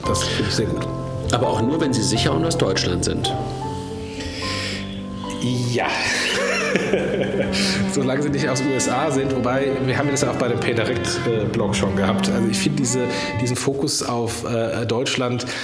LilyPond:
<<
  \new Staff \with { instrumentName = "Cello" } { \time 3/4 \key g \mixolydian \tempo 4 = 81 r2. | r2. | r2. | g2 d'4 |
c'4 d'8 e'16 g'16 f'4 | g2 d'4 | }
  \new Staff \with { instrumentName = "Grand piano" } { \time 3/4 \key g \mixolydian <c'' c'''>2 <a' a''>4 | <f' f''>4. <g' g''>8 <a' a''>4 | <c'' c'''>4 <b' b''>4. r8 | r2. |
r2. | r2. | }
  \new Staff \with { instrumentName = "Grand piano" } { \clef bass \time 3/4 \key g \mixolydian \tuplet 3/2 { <f,, f,>8 a8 c'8 e'8 c'8 a8 e'8 c'8 c8 } | \tuplet 3/2 { <f,, f,>8 a8 d'8 a8 d'8 a8 fis,8 a8 <c' d'>8 } | \tuplet 3/2 { <g,, g,>8 g8 b8 d'8 g'8 d'8 b8 g8 d8 } | c,16 c'16 g16 g,16 c'16 g16 a16 c'16 g16 c'16 g16 g,16 |
c,16 a16 f16 c16 a16 f16 g16 a16 f16 a16 f16 c16 | b,,16 g16 f16 b,16 g16 f16 g16 g16 f16 g16 f16 b,16 | }
>>